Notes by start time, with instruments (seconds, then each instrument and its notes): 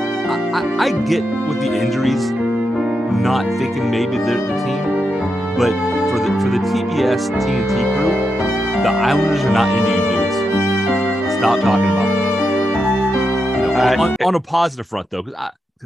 Already playing: grand piano A#2 A#3 D4 F4, cello G4, violin G5
0.24 grand piano F3, violin F5
0.61 grand piano D4 F4, violin D5
0.96 grand piano A2, cello F4, violin C5
1.32 grand piano C4
1.67 grand piano D#4 F4
2.02 grand piano A#2, cello G4
2.36 grand piano A#3, cello F4
2.73 grand piano D4 F4, cello D#4
3.08 grand piano G2, cello D4, violin A#4
3.42 grand piano A#3, cello F4
3.77 grand piano D4 G4, cello G4
4.14 grand piano D4 G4, violin D#5
4.49 grand piano D3, violin D5
4.83 grand piano D4 G4, violin A#4
5.18 grand piano F#2, cello A4, violin A4
5.56 grand piano C4
5.92 grand piano D4 A4
6.26 grand piano G2, cello G4
6.62 grand piano A#3, cello F4
6.97 grand piano D4 G4, cello G4
7.33 grand piano C2, cello A4, violin C5
7.69 grand piano G3
8.04 grand piano D#4 G4
8.39 grand piano A#1, cello G4, violin G5
8.74 grand piano G3, violin F5
9.10 grand piano D4 G4, violin D#5
9.45 grand piano G2, cello A#4, violin D5
9.79 grand piano A#3, cello A4
10.16 grand piano D4 G4, cello G4
10.51 grand piano G2, violin G5
10.86 grand piano C4, violin F5
11.24 grand piano D#4 G4, violin D#5
11.61 grand piano G2, cello A#4, violin D5
12.00 grand piano A#3, cello A4
12.37 grand piano D4 G4, cello G4
12.75 grand piano C2, violin A5
13.14 grand piano C4, violin G5
13.54 grand piano D#4 G4, violin F5
13.95 grand piano D2, cello F#4, violin F#5